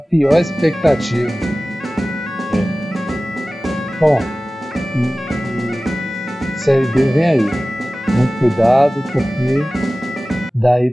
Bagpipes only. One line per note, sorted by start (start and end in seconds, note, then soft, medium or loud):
0.23 10.49 A2 medium
0.23 0.31 E5 medium
0.31 0.73 D5 loud
0.73 0.84 C#5 medium
0.84 1.25 E5 medium
0.84 0.87 F#5 medium
1.25 1.42 D5 medium
1.25 1.28 F#5 medium
1.42 1.80 B4 medium
1.80 1.85 C#5 medium
1.85 1.99 A4 medium
1.99 2.26 B4 medium
2.26 2.54 C#5 medium
2.54 2.92 D5 medium
2.92 2.96 E5 medium
2.96 3.09 C#5 medium
3.09 3.47 E5 medium
3.47 3.52 F#5 medium
3.52 3.65 D5 medium
3.65 3.88 C#5 loud
3.88 3.93 E5 medium
3.93 4.17 B4 medium
4.17 4.21 C#5 medium
4.21 4.72 A4 medium
4.72 4.76 E5 loud
4.76 5.18 D5 loud
5.18 5.28 C#5 medium
5.28 5.32 F#5 medium
5.32 5.69 E5 medium
5.69 5.83 D5 medium
5.69 5.73 F#5 medium
5.83 6.27 B4 loud
5.83 5.86 E5 loud
6.27 6.42 A4 medium
6.42 6.62 B4 medium
6.62 6.70 D5 medium
6.70 6.93 C#5 medium
6.93 7.39 D5 loud
6.93 6.97 E5 loud
7.39 7.48 C#5 medium
7.48 7.94 E5 medium
7.48 7.52 F#5 medium
7.94 8.04 B4 medium
8.04 9.09 A4 loud
8.04 8.08 C#5 loud
9.09 9.19 E5 medium
9.09 9.13 F#5 medium
9.19 9.56 D5 loud
9.56 9.60 E5 medium
9.60 9.71 C#5 medium
9.71 9.76 F#5 medium
9.76 10.16 E5 medium
10.16 10.26 D5 medium
10.26 10.30 E5 loud
10.30 10.49 B4 loud